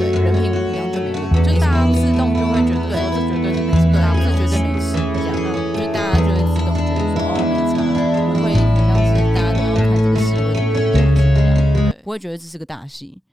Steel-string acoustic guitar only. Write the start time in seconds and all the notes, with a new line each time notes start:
Already playing: F#2 A3 C#4 F#4
0.13 F#2
0.34 C#4
0.53 F#4
0.73 C#4
0.93 A3
1.14 F#4
1.34 E2
1.53 B3
1.72 E4
1.94 B3
2.14 A3
2.35 E4
2.54 E2
2.73 B3
2.94 E4
3.12 B3
3.33 A3
3.54 E4
3.73 E3
3.94 C#4
4.14 G#4
4.34 C#4
4.53 A3
4.74 G#4
4.94 E3
5.14 C#4
5.33 G#4
5.54 C#4
5.74 A3
5.94 G#4
6.15 E2
6.35 D4
6.56 E4
6.75 D4
6.96 G#3
7.16 E4
7.35 E2
7.55 D4
7.75 E4
7.95 D4
8.14 G#3
8.35 E4
8.55 A2
8.76 C#4
8.95 A3
9.15 C#4
9.36 A3
9.55 C#4
9.76 A2
9.96 C#4
10.15 A3
10.35 C#4
10.55 A3
10.75 C#4
10.95 C#3
11.16 C#4
11.35 G#3
11.56 C#4
11.75 G#3